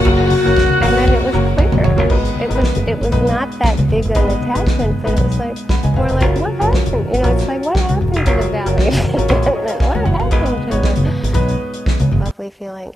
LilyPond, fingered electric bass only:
\new Staff \with { instrumentName = "Fingered electric bass" } { \clef bass \time 4/4 \key gis \dorian \tempo 4 = 117 fis,,8. fis,,8 r16 gis,,8. r16 fis,,8 r16 ais,,16 fis,,16 g,,16 | gis,,8 r16 gis,,16 r16 fis,,16 r16 gis,,16 b,,8 r8. cis,16 fis,,16 g,,16 | gis,,8 r16 gis,,16 r16 fis,,16 r16 gis,,16 b,,8 r8. cis,16 e,,16 eis,,16 | fis,,8 r16 fis,,16 r16 eis,,16 r16 gis,,16 ais,,8 r8. cis,16 e,,16 eis,,16 |
fis,,8 r16 fis,,16 r16 eis,,16 r16 gis,,16 ais,,8 r8. cis,16 fis,,16 g,,16 | gis,,8 r16 gis,,16 r16 fis,,16 r16 gis,,16 b,,8 r8. cis,16 fis,,16 g,,16 | }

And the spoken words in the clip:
and then it was clear. It was, it was not that big an attachment, but it was like, more like, what happened? You know, it's like, what happened to the valley of contentment? What happened to the bubbly feeling.